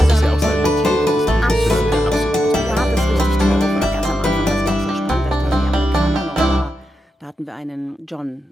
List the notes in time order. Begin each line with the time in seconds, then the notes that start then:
Already playing: D4
0.00 D2 D3 G3 A4
0.09 A3
0.22 D4
0.42 D3 A3 D4 F#4 D5
0.64 D4 B4
0.85 D3 A3 D4 F#4 C5
1.07 D4 B4
1.27 A1 A2 A3 A4
1.49 D4 A#4
1.70 D3 A3 D4 F#4 B4
1.92 D4 C5
2.12 D3 A3 D4 F#4 D5
2.34 D4 F#5
2.54 C2 C3 G3 E5
2.77 D4 D5
2.97 E3 G3 D4 E4 C5
3.19 C4 B4
3.39 E3 G3 D4 E4 C5
3.61 G4 D5
3.81 G1 G2 G3 E5
4.03 C4 C5
4.24 E3 G3 D4 E4 G4 B4
4.46 D4 E4 D5
4.66 E3 G3 D4 E4 E5
4.89 G4
5.09 C2 C3 C4
5.31 D4
5.51 E3 G3 C4 D4 E4
5.73 G3 D4 E4
5.94 E3 G3 D4 E4
6.16 D4 E4 G4
6.36 C2 C3 E3 G3 C4 D4 E4 E5
6.40 E4 G4